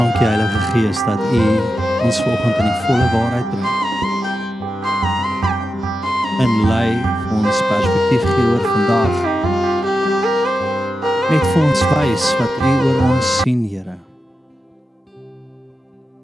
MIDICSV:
0, 0, Header, 1, 5, 480
1, 0, Start_track
1, 0, Tempo, 405680
1, 180, Time_signature, 4, 2, 24, 8
1, 7859, Tempo, 397088
1, 16076, End_track
2, 0, Start_track
2, 0, Title_t, "Harmonium"
2, 0, Program_c, 0, 20
2, 48, Note_on_c, 0, 77, 54
2, 293, Note_on_c, 0, 79, 56
2, 303, Note_off_c, 0, 77, 0
2, 976, Note_off_c, 0, 79, 0
2, 1497, Note_on_c, 0, 70, 44
2, 1733, Note_on_c, 0, 72, 55
2, 1753, Note_off_c, 0, 70, 0
2, 2209, Note_off_c, 0, 72, 0
2, 2227, Note_on_c, 0, 72, 51
2, 2468, Note_on_c, 0, 75, 56
2, 2480, Note_off_c, 0, 72, 0
2, 3195, Note_on_c, 0, 77, 59
2, 3216, Note_off_c, 0, 75, 0
2, 3435, Note_on_c, 0, 79, 62
2, 3445, Note_off_c, 0, 77, 0
2, 4110, Note_off_c, 0, 79, 0
2, 4397, Note_on_c, 0, 84, 60
2, 4639, Note_on_c, 0, 82, 56
2, 4645, Note_off_c, 0, 84, 0
2, 4886, Note_off_c, 0, 82, 0
2, 4886, Note_on_c, 0, 84, 58
2, 5116, Note_on_c, 0, 79, 44
2, 5129, Note_off_c, 0, 84, 0
2, 5339, Note_off_c, 0, 79, 0
2, 5842, Note_on_c, 0, 84, 64
2, 6061, Note_off_c, 0, 84, 0
2, 6074, Note_on_c, 0, 82, 65
2, 6551, Note_on_c, 0, 79, 46
2, 6566, Note_off_c, 0, 82, 0
2, 6773, Note_off_c, 0, 79, 0
2, 7270, Note_on_c, 0, 84, 61
2, 7422, Note_off_c, 0, 84, 0
2, 7440, Note_on_c, 0, 84, 46
2, 7510, Note_off_c, 0, 84, 0
2, 7523, Note_on_c, 0, 82, 60
2, 7958, Note_off_c, 0, 82, 0
2, 15662, Note_on_c, 0, 72, 70
2, 16076, Note_off_c, 0, 72, 0
2, 16076, End_track
3, 0, Start_track
3, 0, Title_t, "Sarangi"
3, 0, Program_c, 1, 110
3, 0, Note_on_c, 1, 77, 76
3, 167, Note_on_c, 1, 79, 87
3, 185, Note_off_c, 1, 77, 0
3, 900, Note_off_c, 1, 79, 0
3, 1399, Note_on_c, 1, 70, 71
3, 1638, Note_on_c, 1, 72, 73
3, 1656, Note_off_c, 1, 70, 0
3, 1874, Note_on_c, 1, 70, 74
3, 1892, Note_off_c, 1, 72, 0
3, 2115, Note_off_c, 1, 70, 0
3, 2120, Note_on_c, 1, 72, 82
3, 2364, Note_on_c, 1, 75, 90
3, 2382, Note_off_c, 1, 72, 0
3, 3083, Note_on_c, 1, 77, 89
3, 3101, Note_off_c, 1, 75, 0
3, 3321, Note_off_c, 1, 77, 0
3, 3332, Note_on_c, 1, 79, 90
3, 3999, Note_off_c, 1, 79, 0
3, 4307, Note_on_c, 1, 84, 91
3, 4533, Note_on_c, 1, 82, 93
3, 4551, Note_off_c, 1, 84, 0
3, 4772, Note_on_c, 1, 84, 86
3, 4789, Note_off_c, 1, 82, 0
3, 5005, Note_off_c, 1, 84, 0
3, 5015, Note_on_c, 1, 79, 74
3, 5230, Note_off_c, 1, 79, 0
3, 5740, Note_on_c, 1, 84, 89
3, 5961, Note_on_c, 1, 82, 95
3, 5979, Note_off_c, 1, 84, 0
3, 6197, Note_on_c, 1, 84, 90
3, 6214, Note_off_c, 1, 82, 0
3, 6421, Note_off_c, 1, 84, 0
3, 6429, Note_on_c, 1, 79, 68
3, 6652, Note_off_c, 1, 79, 0
3, 7142, Note_on_c, 1, 84, 83
3, 7384, Note_on_c, 1, 82, 85
3, 7402, Note_off_c, 1, 84, 0
3, 7616, Note_off_c, 1, 82, 0
3, 7623, Note_on_c, 1, 84, 78
3, 7844, Note_off_c, 1, 84, 0
3, 7867, Note_on_c, 1, 79, 78
3, 8543, Note_off_c, 1, 79, 0
3, 8832, Note_on_c, 1, 72, 102
3, 9319, Note_on_c, 1, 70, 102
3, 9338, Note_off_c, 1, 72, 0
3, 9789, Note_off_c, 1, 70, 0
3, 9796, Note_on_c, 1, 67, 93
3, 10174, Note_off_c, 1, 67, 0
3, 10203, Note_on_c, 1, 70, 65
3, 10283, Note_on_c, 1, 67, 98
3, 10301, Note_off_c, 1, 70, 0
3, 10765, Note_on_c, 1, 65, 90
3, 10783, Note_off_c, 1, 67, 0
3, 11017, Note_on_c, 1, 63, 80
3, 11035, Note_off_c, 1, 65, 0
3, 11249, Note_on_c, 1, 65, 87
3, 11267, Note_off_c, 1, 63, 0
3, 11723, Note_off_c, 1, 65, 0
3, 11730, Note_on_c, 1, 67, 94
3, 12209, Note_on_c, 1, 70, 96
3, 12227, Note_off_c, 1, 67, 0
3, 12465, Note_on_c, 1, 72, 83
3, 12483, Note_off_c, 1, 70, 0
3, 12933, Note_off_c, 1, 72, 0
3, 13164, Note_on_c, 1, 70, 90
3, 13402, Note_on_c, 1, 72, 95
3, 13420, Note_off_c, 1, 70, 0
3, 13634, Note_on_c, 1, 70, 92
3, 13652, Note_off_c, 1, 72, 0
3, 13869, Note_on_c, 1, 72, 104
3, 13887, Note_off_c, 1, 70, 0
3, 14358, Note_on_c, 1, 70, 91
3, 14376, Note_off_c, 1, 72, 0
3, 14588, Note_off_c, 1, 70, 0
3, 14595, Note_on_c, 1, 72, 99
3, 14825, Note_on_c, 1, 70, 88
3, 14843, Note_off_c, 1, 72, 0
3, 15066, Note_off_c, 1, 70, 0
3, 15072, Note_on_c, 1, 72, 92
3, 15310, Note_on_c, 1, 70, 85
3, 15328, Note_off_c, 1, 72, 0
3, 15542, Note_on_c, 1, 72, 91
3, 15560, Note_off_c, 1, 70, 0
3, 16076, Note_off_c, 1, 72, 0
3, 16076, End_track
4, 0, Start_track
4, 0, Title_t, "Tanpura"
4, 0, Program_c, 2, 104
4, 0, Note_on_c, 2, 43, 58
4, 0, Note_on_c, 2, 48, 57
4, 0, Note_on_c, 2, 55, 49
4, 660, Note_off_c, 2, 48, 0
4, 664, Note_on_c, 2, 48, 55
4, 1349, Note_off_c, 2, 55, 0
4, 1349, Note_on_c, 2, 55, 53
4, 2032, Note_off_c, 2, 55, 0
4, 2032, Note_on_c, 2, 55, 56
4, 2704, Note_off_c, 2, 43, 0
4, 2709, Note_on_c, 2, 43, 55
4, 3372, Note_off_c, 2, 48, 0
4, 3377, Note_on_c, 2, 48, 55
4, 4062, Note_off_c, 2, 55, 0
4, 4062, Note_on_c, 2, 55, 53
4, 4760, Note_off_c, 2, 55, 0
4, 4760, Note_on_c, 2, 55, 58
4, 5428, Note_off_c, 2, 43, 0
4, 5433, Note_on_c, 2, 43, 61
4, 6117, Note_off_c, 2, 48, 0
4, 6122, Note_on_c, 2, 48, 60
4, 6782, Note_off_c, 2, 55, 0
4, 6782, Note_on_c, 2, 55, 54
4, 7468, Note_off_c, 2, 55, 0
4, 7468, Note_on_c, 2, 55, 56
4, 7866, Note_off_c, 2, 48, 0
4, 7866, Note_on_c, 2, 48, 57
4, 8545, Note_off_c, 2, 55, 0
4, 8545, Note_on_c, 2, 55, 61
4, 9244, Note_off_c, 2, 55, 0
4, 9244, Note_on_c, 2, 55, 67
4, 9923, Note_off_c, 2, 43, 0
4, 9928, Note_on_c, 2, 43, 57
4, 10590, Note_off_c, 2, 48, 0
4, 10590, Note_on_c, 2, 48, 61
4, 11275, Note_off_c, 2, 55, 0
4, 11275, Note_on_c, 2, 55, 61
4, 11975, Note_off_c, 2, 55, 0
4, 11975, Note_on_c, 2, 55, 69
4, 12628, Note_off_c, 2, 43, 0
4, 12633, Note_on_c, 2, 43, 59
4, 13313, Note_off_c, 2, 48, 0
4, 13318, Note_on_c, 2, 48, 57
4, 13997, Note_off_c, 2, 55, 0
4, 13997, Note_on_c, 2, 55, 63
4, 14670, Note_off_c, 2, 55, 0
4, 14670, Note_on_c, 2, 55, 55
4, 15337, Note_off_c, 2, 43, 0
4, 15342, Note_on_c, 2, 43, 61
4, 16027, Note_off_c, 2, 48, 0
4, 16032, Note_on_c, 2, 48, 59
4, 16076, Note_off_c, 2, 43, 0
4, 16076, Note_off_c, 2, 48, 0
4, 16076, Note_off_c, 2, 55, 0
4, 16076, End_track
5, 0, Start_track
5, 0, Title_t, "Tabla"
5, 50, Note_on_c, 9, 62, 55
5, 168, Note_off_c, 9, 62, 0
5, 175, Note_on_c, 9, 63, 94
5, 175, Note_on_c, 9, 64, 83
5, 293, Note_off_c, 9, 63, 0
5, 293, Note_off_c, 9, 64, 0
5, 653, Note_on_c, 9, 60, 76
5, 653, Note_on_c, 9, 64, 75
5, 771, Note_off_c, 9, 60, 0
5, 771, Note_off_c, 9, 64, 0
5, 1142, Note_on_c, 9, 60, 72
5, 1261, Note_off_c, 9, 60, 0
5, 1618, Note_on_c, 9, 63, 70
5, 1618, Note_on_c, 9, 64, 67
5, 1737, Note_off_c, 9, 63, 0
5, 1737, Note_off_c, 9, 64, 0
5, 2109, Note_on_c, 9, 63, 70
5, 2109, Note_on_c, 9, 64, 64
5, 2227, Note_off_c, 9, 63, 0
5, 2227, Note_off_c, 9, 64, 0
5, 2596, Note_on_c, 9, 62, 80
5, 2714, Note_off_c, 9, 62, 0
5, 2714, Note_on_c, 9, 62, 59
5, 2832, Note_off_c, 9, 62, 0
5, 2836, Note_on_c, 9, 37, 63
5, 2954, Note_off_c, 9, 37, 0
5, 2958, Note_on_c, 9, 62, 57
5, 3072, Note_on_c, 9, 63, 73
5, 3072, Note_on_c, 9, 64, 62
5, 3077, Note_off_c, 9, 62, 0
5, 3191, Note_off_c, 9, 63, 0
5, 3191, Note_off_c, 9, 64, 0
5, 3560, Note_on_c, 9, 63, 69
5, 3560, Note_on_c, 9, 64, 67
5, 3678, Note_off_c, 9, 63, 0
5, 3678, Note_off_c, 9, 64, 0
5, 3799, Note_on_c, 9, 60, 57
5, 3917, Note_off_c, 9, 60, 0
5, 4040, Note_on_c, 9, 63, 74
5, 4158, Note_off_c, 9, 63, 0
5, 4279, Note_on_c, 9, 60, 55
5, 4398, Note_off_c, 9, 60, 0
5, 4519, Note_on_c, 9, 62, 77
5, 4637, Note_off_c, 9, 62, 0
5, 4641, Note_on_c, 9, 62, 61
5, 4757, Note_on_c, 9, 37, 58
5, 4760, Note_off_c, 9, 62, 0
5, 4875, Note_off_c, 9, 37, 0
5, 4880, Note_on_c, 9, 62, 57
5, 4996, Note_on_c, 9, 63, 69
5, 4998, Note_off_c, 9, 62, 0
5, 5114, Note_off_c, 9, 63, 0
5, 5467, Note_on_c, 9, 63, 70
5, 5585, Note_off_c, 9, 63, 0
5, 5710, Note_on_c, 9, 60, 53
5, 5828, Note_off_c, 9, 60, 0
5, 5945, Note_on_c, 9, 63, 74
5, 5945, Note_on_c, 9, 64, 61
5, 6063, Note_off_c, 9, 63, 0
5, 6063, Note_off_c, 9, 64, 0
5, 6420, Note_on_c, 9, 60, 83
5, 6420, Note_on_c, 9, 64, 75
5, 6539, Note_off_c, 9, 60, 0
5, 6539, Note_off_c, 9, 64, 0
5, 6663, Note_on_c, 9, 62, 63
5, 6782, Note_off_c, 9, 62, 0
5, 6901, Note_on_c, 9, 60, 70
5, 6901, Note_on_c, 9, 64, 64
5, 7020, Note_off_c, 9, 60, 0
5, 7020, Note_off_c, 9, 64, 0
5, 7140, Note_on_c, 9, 62, 53
5, 7258, Note_off_c, 9, 62, 0
5, 7380, Note_on_c, 9, 62, 73
5, 7496, Note_off_c, 9, 62, 0
5, 7496, Note_on_c, 9, 62, 56
5, 7614, Note_off_c, 9, 62, 0
5, 7621, Note_on_c, 9, 37, 56
5, 7739, Note_off_c, 9, 37, 0
5, 7742, Note_on_c, 9, 62, 52
5, 7851, Note_on_c, 9, 63, 97
5, 7851, Note_on_c, 9, 64, 89
5, 7860, Note_off_c, 9, 62, 0
5, 7971, Note_off_c, 9, 63, 0
5, 7971, Note_off_c, 9, 64, 0
5, 8343, Note_on_c, 9, 60, 85
5, 8343, Note_on_c, 9, 64, 77
5, 8464, Note_off_c, 9, 60, 0
5, 8464, Note_off_c, 9, 64, 0
5, 8578, Note_on_c, 9, 64, 59
5, 8699, Note_off_c, 9, 64, 0
5, 8817, Note_on_c, 9, 60, 74
5, 8938, Note_off_c, 9, 60, 0
5, 9300, Note_on_c, 9, 63, 74
5, 9300, Note_on_c, 9, 64, 69
5, 9421, Note_off_c, 9, 63, 0
5, 9421, Note_off_c, 9, 64, 0
5, 9791, Note_on_c, 9, 63, 73
5, 9791, Note_on_c, 9, 64, 73
5, 9912, Note_off_c, 9, 63, 0
5, 9912, Note_off_c, 9, 64, 0
5, 10283, Note_on_c, 9, 60, 88
5, 10404, Note_off_c, 9, 60, 0
5, 10755, Note_on_c, 9, 63, 78
5, 10755, Note_on_c, 9, 64, 68
5, 10876, Note_off_c, 9, 63, 0
5, 10876, Note_off_c, 9, 64, 0
5, 11001, Note_on_c, 9, 60, 61
5, 11122, Note_off_c, 9, 60, 0
5, 11236, Note_on_c, 9, 63, 80
5, 11236, Note_on_c, 9, 64, 66
5, 11357, Note_off_c, 9, 63, 0
5, 11357, Note_off_c, 9, 64, 0
5, 11478, Note_on_c, 9, 60, 62
5, 11599, Note_off_c, 9, 60, 0
5, 11718, Note_on_c, 9, 63, 74
5, 11839, Note_off_c, 9, 63, 0
5, 11958, Note_on_c, 9, 60, 61
5, 12079, Note_off_c, 9, 60, 0
5, 12195, Note_on_c, 9, 60, 80
5, 12316, Note_off_c, 9, 60, 0
5, 12435, Note_on_c, 9, 60, 66
5, 12556, Note_off_c, 9, 60, 0
5, 12681, Note_on_c, 9, 63, 77
5, 12802, Note_off_c, 9, 63, 0
5, 13158, Note_on_c, 9, 63, 78
5, 13279, Note_off_c, 9, 63, 0
5, 13400, Note_on_c, 9, 60, 60
5, 13521, Note_off_c, 9, 60, 0
5, 13636, Note_on_c, 9, 63, 78
5, 13636, Note_on_c, 9, 64, 65
5, 13757, Note_off_c, 9, 63, 0
5, 13757, Note_off_c, 9, 64, 0
5, 14110, Note_on_c, 9, 60, 84
5, 14110, Note_on_c, 9, 64, 74
5, 14231, Note_off_c, 9, 60, 0
5, 14231, Note_off_c, 9, 64, 0
5, 14359, Note_on_c, 9, 64, 55
5, 14480, Note_off_c, 9, 64, 0
5, 14593, Note_on_c, 9, 60, 72
5, 14713, Note_off_c, 9, 60, 0
5, 15066, Note_on_c, 9, 60, 74
5, 15066, Note_on_c, 9, 64, 68
5, 15187, Note_off_c, 9, 60, 0
5, 15187, Note_off_c, 9, 64, 0
5, 15304, Note_on_c, 9, 62, 58
5, 15424, Note_off_c, 9, 62, 0
5, 15538, Note_on_c, 9, 63, 94
5, 15538, Note_on_c, 9, 64, 90
5, 15659, Note_off_c, 9, 63, 0
5, 15659, Note_off_c, 9, 64, 0
5, 16018, Note_on_c, 9, 60, 85
5, 16018, Note_on_c, 9, 64, 77
5, 16076, Note_off_c, 9, 60, 0
5, 16076, Note_off_c, 9, 64, 0
5, 16076, End_track
0, 0, End_of_file